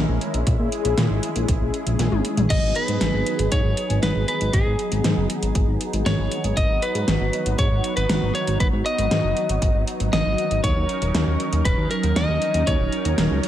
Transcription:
Already playing: analog synth pad G#3 C#4 E4 A#4
0.09 analog synth bass A#1
0.21 closed hi-hat
0.34 analog synth bass A#1, closed hi-hat
0.46 analog synth bass A#1, analog synth pad G#4, kick, closed hi-hat
0.60 analog synth bass A#2
0.72 closed hi-hat
0.85 analog synth bass A#1, closed hi-hat
0.98 analog synth bass A#2, snare, closed hi-hat
1.10 analog synth bass G#1
1.23 closed hi-hat
1.36 analog synth bass A#1, closed hi-hat
1.48 analog synth bass A#1, kick, closed hi-hat
1.61 analog synth bass A#1
1.74 closed hi-hat
1.87 analog synth bass A#1, closed hi-hat
1.99 analog synth bass A#1, snare, closed hi-hat
2.12 analog synth bass G#1, high tom
2.25 closed hi-hat
2.37 analog synth bass A#1, closed hi-hat, mid tom
2.50 analog synth bass G#1, analog synth pad F#3 B3 D#4, lead electric guitar D#5, kick, closed hi-hat, crash
2.63 analog synth bass G#1
2.75 lead electric guitar B4, closed hi-hat
2.88 analog synth bass G#2, closed hi-hat
3.01 analog synth bass G#1, snare, closed hi-hat
3.14 analog synth bass G#1
3.26 closed hi-hat
3.39 analog synth bass G#1, closed hi-hat
3.52 analog synth bass G#2, lead electric guitar C#5, kick, closed hi-hat
3.65 analog synth bass G#1
3.77 closed hi-hat
3.90 analog synth bass G#1, closed hi-hat
4.03 analog synth bass G#1, lead electric guitar B4, snare, closed hi-hat
4.15 analog synth bass G#1
4.28 lead electric guitar B4, closed hi-hat
4.41 analog synth bass G#1, closed hi-hat
4.53 analog synth bass G#1, lead electric guitar G#4, kick, closed hi-hat
4.66 analog synth bass G#2
4.79 closed hi-hat
4.92 analog synth bass G#1, closed hi-hat
5.04 analog synth bass G#2, snare, closed hi-hat
5.17 analog synth bass F#1
5.30 closed hi-hat
5.42 analog synth bass G#1, closed hi-hat
5.55 analog synth bass G#1, kick, closed hi-hat
5.68 analog synth bass G#1
5.81 closed hi-hat
5.93 analog synth bass G#1, closed hi-hat
6.06 analog synth bass G#1, lead electric guitar C#5, snare, closed hi-hat
6.19 analog synth bass G#1
6.31 closed hi-hat
6.44 analog synth bass G#1, closed hi-hat
6.57 analog synth bass G#1, analog synth pad F#4, lead electric guitar D#5, kick, closed hi-hat
6.70 analog synth bass G#1
6.82 lead electric guitar B4, closed hi-hat
6.95 analog synth bass G#2, closed hi-hat
7.08 analog synth bass G#1, snare, closed hi-hat
7.20 analog synth bass G#1
7.33 closed hi-hat
7.46 analog synth bass G#1, closed hi-hat
7.58 analog synth bass G#2, lead electric guitar C#5, kick, closed hi-hat
7.71 analog synth bass G#1
7.84 closed hi-hat
7.97 analog synth bass G#1, lead electric guitar B4, closed hi-hat
8.09 analog synth bass G#1, snare, closed hi-hat
8.22 analog synth bass G#1
8.35 lead electric guitar C#5, closed hi-hat
8.47 analog synth bass G#1, closed hi-hat
8.60 analog synth bass G#1, lead electric guitar B4, kick, closed hi-hat
8.73 analog synth bass G#2
8.86 lead electric guitar D#5, closed hi-hat
8.98 analog synth bass G#1, closed hi-hat
9.11 analog synth bass G#2, snare, closed hi-hat
9.24 analog synth bass F#1
9.37 closed hi-hat
9.49 analog synth bass G#1, closed hi-hat
9.62 analog synth bass G#1, kick, closed hi-hat
9.75 analog synth bass G#1
9.88 closed hi-hat
10.00 analog synth bass G#1, closed hi-hat
10.13 analog synth bass G#1, lead electric guitar D#5, snare, closed hi-hat
10.26 analog synth bass G#1
10.38 closed hi-hat
10.51 analog synth bass G#1, closed hi-hat
10.64 analog synth bass D#2, analog synth pad C#4 D#4 A#4, lead electric guitar C#5, kick, closed hi-hat
10.76 analog synth bass D#2
10.89 closed hi-hat
11.02 analog synth bass D#1, closed hi-hat
11.14 analog synth bass D#2, snare, closed hi-hat
11.27 analog synth bass D#2
11.40 closed hi-hat
11.53 analog synth bass D#2, closed hi-hat
11.65 analog synth bass D#1, lead electric guitar B4, kick, closed hi-hat
11.78 analog synth bass D#2
11.91 lead electric guitar A#4, closed hi-hat
12.03 analog synth bass D#2, closed hi-hat
12.16 analog synth bass D#2, lead electric guitar D#5, snare, closed hi-hat
12.29 analog synth bass D#2
12.42 closed hi-hat
12.54 analog synth bass D#2, closed hi-hat
12.67 analog synth bass D#2, lead electric guitar C#5, kick, closed hi-hat
12.80 analog synth bass D#1
12.92 closed hi-hat
13.05 analog synth bass D#2, closed hi-hat
13.18 analog synth bass D#1, snare, closed hi-hat
13.30 analog synth bass C#2
13.43 closed hi-hat

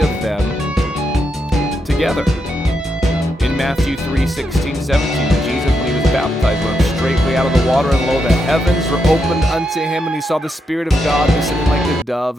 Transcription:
Already playing: clean electric guitar F#2 C#3 E3 A3 C#4 F#4
0.00 fingered electric bass F#2, overdriven electric guitar F#3 A3 C#4 F#4, lead electric guitar F#5, kick, snare, closed hi-hat
0.11 snare
0.19 fingered electric bass D2, clean electric guitar D3 A3 C#4 F#4, closed hi-hat
0.38 fingered electric bass D2, overdriven electric guitar F#3 A3 D4 F#4, lead electric guitar B4, kick, closed hi-hat
0.51 lead electric guitar B4
0.58 fingered electric bass D2, lead electric guitar C#5, closed hi-hat
0.77 fingered electric bass D2, kick, snare, closed hi-hat
0.95 fingered electric bass D2, overdriven electric guitar F#3 A3 D4 F#4, lead electric guitar G#5, closed hi-hat
1.15 fingered electric bass D3, lead electric guitar A5, kick, closed hi-hat
1.34 fingered electric bass D2, closed hi-hat
1.52 fingered electric bass D3, overdriven electric guitar F#3 A3 D4 F#4, lead electric guitar G#5, kick, snare, closed hi-hat
1.69 fingered electric bass E1, clean electric guitar E2 B2 E3 G#3 D4 E4, closed hi-hat
1.89 fingered electric bass E1, overdriven electric guitar E3 B3 D4 G#4, lead electric guitar G#4, kick, closed hi-hat
2.08 fingered electric bass E1, lead electric guitar B4, snare, closed hi-hat
2.27 fingered electric bass E1, kick, snare, closed hi-hat
2.45 fingered electric bass E1, overdriven electric guitar E3 B3 D4 G#4, closed hi-hat
2.49 lead electric guitar F#5
2.65 fingered electric bass E1, lead electric guitar E5, kick, closed hi-hat
2.84 fingered electric bass A1, closed hi-hat
3.02 fingered electric bass E2, overdriven electric guitar E3 B3 D4 G#4, kick, snare, closed hi-hat
3.21 clean electric guitar E2 B2 E3 G#3 D4 E4, closed hi-hat
3.40 fingered electric bass E1, overdriven electric guitar E3 B3 D4 G#4, lead electric guitar B4, kick, closed hi-hat
3.59 fingered electric bass E1, snare, closed hi-hat
3.78 fingered electric bass E1, kick, snare, closed hi-hat
3.98 fingered electric bass E1, overdriven electric guitar E3 B3 D4 G#4, closed hi-hat
4.17 fingered electric bass E2, kick, closed hi-hat
4.36 fingered electric bass E1, closed hi-hat
4.53 fingered electric bass E2, overdriven electric guitar E3 B3 D4 G#4, kick, snare, closed hi-hat
4.75 fingered electric bass C#2, closed hi-hat
4.91 fingered electric bass D2, overdriven electric guitar D3 A3 D4 F#4 A4, clean electric guitar D3 F#3 A3 D4 E4, analog synth pad F#4 E5 D6, lead electric guitar F#5, kick, crash
5.12 fingered electric bass D2, lead electric guitar E5, ride
5.30 fingered electric bass D2, lead electric guitar D5, kick, snare, ride
5.48 fingered electric bass D2, overdriven electric guitar D3 A3 D4 F#4 A4, lead electric guitar F#5, ride
5.68 fingered electric bass D2, lead electric guitar E5, kick, ride
5.87 fingered electric bass D2, snare, ride
6.03 fingered electric bass D2, overdriven electric guitar D3 A3 D4 F#4 A4, kick, snare, ride
6.23 fingered electric bass A2, clean electric guitar D3 F#3 A3 D4 E4, ride
6.41 fingered electric bass E1, clean electric guitar E2 B2 E3 G#3 C#4 E4, overdriven electric guitar E3 G#3 B3 E4, analog synth pad G#4 E5 C#6, lead electric guitar E5, kick, ride
6.61 fingered electric bass E1, ride
6.79 fingered electric bass E1, lead electric guitar C#5, kick, snare, ride
6.97 fingered electric bass E2, overdriven electric guitar E3 G#3 B3 E4, lead electric guitar E5, ride
7.17 fingered electric bass E1, kick, ride
7.36 fingered electric bass E1, snare, ride
7.54 fingered electric bass E2, overdriven electric guitar E3 G#3 B3 E4, kick, snare, ride
7.72 fingered electric bass D2, clean electric guitar E2 B2 E3 G#3 C#4 E4, ride
7.91 fingered electric bass A1, clean electric guitar A2 E3 A3 C#4 E4, overdriven electric guitar A2 E3 A3 C#4 E4, analog synth pad A4 E5, lead electric guitar F#5, kick, crash, tambourine
8.11 fingered electric bass A1, ride
8.29 fingered electric bass A1, kick, snare, ride, tambourine
8.48 fingered electric bass A1, overdriven electric guitar A2 E3 A3 C#4 E4, ride, tambourine
8.67 fingered electric bass A1, lead electric guitar E5, kick, ride, tambourine
8.85 fingered electric bass A1, ride, tambourine
9.04 fingered electric bass A1, overdriven electric guitar A2 E3 A3 C#4 E4, kick, snare, ride, tambourine
9.22 fingered electric bass E2, clean electric guitar E3 A3 C#4 E4, lead electric guitar G#5, ride, tambourine
9.42 kick, crash
10.89 fingered electric bass A1, clean electric guitar A2 E3 B3 C#4 E4, overdriven electric guitar A2 E3 C#4, analog synth pad A4 C#5 B5, kick, crash
10.93 overdriven electric guitar A3 E4
11.09 fingered electric bass A1, clean electric guitar A2 E3 B3 C#4 E4, overdriven electric guitar A2 E3 A3 C#4 E4, lead electric guitar E5, ride
11.28 fingered electric bass A1, overdriven electric guitar A2 E3 A3 C#4 E4, clean electric guitar A2 E3 B3 C#4 E4, kick, snare, ride
11.46 fingered electric bass A1, clean electric guitar A2 E3 B3 C#4 E4, overdriven electric guitar A2 E3 A3 C#4 E4, lead electric guitar A5, ride
11.65 fingered electric bass A1, overdriven electric guitar A2 E3 A3 C#4 E4, clean electric guitar E3 B3 C#4 E4, kick, ride
11.84 fingered electric bass E2, clean electric guitar A2 E3 B3 C#4 E4, overdriven electric guitar A2 E3 A3 C#4 E4, lead electric guitar B5, ride

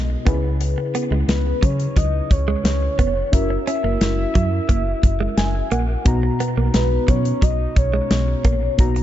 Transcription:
Already playing: fm bass B1, fm electric piano B3 D#4 F#4 A#4, soft synth lead D#5
0.25 fm bass C#2, fm electric piano C#3 C#4 E4 G#4 B4, clean electric guitar B3, kick, closed hi-hat
0.61 closed hi-hat
0.78 muted clean electric guitar stroke
0.95 clean electric guitar B3, closed hi-hat
1.11 fm bass C#2, clean electric guitar G#3
1.28 fm bass C#2, soft synth lead B4, snare, closed hi-hat
1.63 fm bass C#3, clean electric guitar F#3, soft synth lead C#5, kick, closed hi-hat
1.80 closed hi-hat
1.96 fm bass C#2, clean electric guitar F#3, soft synth lead D#5, kick, closed hi-hat
2.31 fm bass C#2, soft synth lead C#5, muted clean electric guitar stroke, kick, closed hi-hat
2.48 clean electric guitar G#3
2.64 fm bass C#2, snare, closed hi-hat
2.99 fm bass F1, clean electric guitar B3, kick, closed hi-hat
3.32 fm bass F#1, fm electric piano C#4 E4 F#4 A#4, soft synth lead E5, kick, closed hi-hat
3.50 muted clean electric guitar stroke
3.67 clean electric guitar C#4, soft synth lead E5, closed hi-hat
3.84 fm bass F#1, clean electric guitar A#3
4.01 fm bass F#1, snare, closed hi-hat
4.35 fm bass F#2, clean electric guitar F#3, kick, closed hi-hat
4.69 fm bass F#1, clean electric guitar A#3, kick, closed hi-hat
5.03 fm bass F#1, muted clean electric guitar stroke, kick, closed hi-hat
5.21 clean electric guitar G#3
5.37 fm bass F#1, fm electric piano G#5, snare, closed hi-hat
5.71 fm bass A#1, clean electric guitar A#3, fm electric piano F#5, closed hi-hat
6.05 fm bass B1, fm electric piano B2 B3 D#4 F#4 A#5, kick, closed hi-hat
6.23 muted clean electric guitar stroke
6.40 clean electric guitar B3, closed hi-hat
6.57 fm bass B1, clean electric guitar A#3
6.74 fm bass B1, soft synth lead B4, snare, closed hi-hat
7.08 fm bass B2, clean electric guitar F#3, soft synth lead C#5, kick, closed hi-hat
7.25 closed hi-hat
7.42 fm bass B1, clean electric guitar F#3, soft synth lead D#5, kick, closed hi-hat
7.76 fm bass B1, soft synth lead C#5, muted clean electric guitar stroke, kick, closed hi-hat
7.94 clean electric guitar G#3
8.11 fm bass B1, snare, closed hi-hat
8.44 fm bass A#1, clean electric guitar A#3, kick, closed hi-hat
8.78 fm bass B1, fm electric piano B2 B3 D#4 F#4 A#5, kick, closed hi-hat
8.96 muted clean electric guitar stroke, closed hi-hat

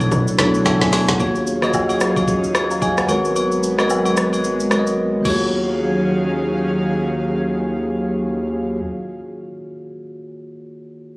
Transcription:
Already playing: log drum bass B2, tine electric piano B2 F#3 D4 E4 A4 C#5, analog synth pad A3 B3 D4
0.00 kick, high agogo, shaker
0.12 log drum bass B2, kick, shaker
0.28 shaker
0.38 log drum bass B1, tine electric piano B2 F#3 D4 E4 A4 C#5, cross-stick, snare, high agogo, shaker
0.54 shaker
0.65 log drum bass C#2, tine electric piano E5 A5, kick, snare, high agogo, low woodblock, shaker
0.81 log drum bass D2, tine electric piano D5 G#5, snare, shaker
0.92 snare, open hi-hat, high agogo, shaker
1.08 log drum bass B1, tine electric piano C#5 F#5, snare, shaker
1.19 analog synth bass D#2, tine electric piano D#3 A#3 F4 F#4 G#4 C#5, analog synth pad D#3 F#3 C#4 G#4 F5, kick, high agogo, shaker
1.35 shaker
1.47 shaker
1.62 tine electric piano D#3 A#3 F4 F#4 G#4 D#5, cross-stick, high agogo, shaker
1.73 kick, low woodblock, shaker
1.89 high agogo, shaker
2.00 cross-stick, shaker
2.16 kick, high agogo, shaker
2.28 kick, shaker
2.44 shaker
2.55 cross-stick, high agogo, shaker
2.71 tine electric piano F5 A#5, shaker
2.82 tine electric piano D#5 G#5, kick, high agogo, shaker
2.98 tine electric piano C#5 F#5, cross-stick, shaker
3.08 analog synth bass G#1, tine electric piano G#3 F#4 A#4 B4 C#5, analog synth pad G#3 B3, high agogo, shaker
3.25 shaker
3.36 high agogo, shaker
3.52 shaker
3.63 shaker
3.78 tine electric piano G#3 F#4 A#4 B4 D#5, cross-stick, high agogo, shaker
3.90 low woodblock, shaker
4.05 high agogo, shaker
4.17 cross-stick, shaker
4.33 high agogo, shaker
4.44 shaker
4.60 shaker
4.70 tine electric piano G#3 F#4 A#4 B4 C#5, cross-stick, high agogo, shaker
4.79 tine electric piano D#5
4.87 shaker
5.21 tine electric piano D#3 A#3 F4
5.25 analog synth bass D#2, analog synth pad D#3 F#3 C#4 G#4 F5, tine electric piano F#4 G#4, kick, crash, high agogo
5.30 tine electric piano C#5

